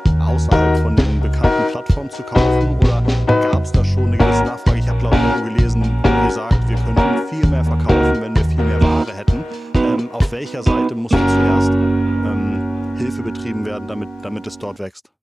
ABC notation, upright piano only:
X:1
M:4/4
L:1/8
Q:1/4=65
K:F#
V:1 name="Upright piano"
z [DFA] z [DFA] z [DFB] z [DFB] | z [CFA] z [CFA] z [CFA] z [CFA] | z [DFA] z6 | [CFA]8 |]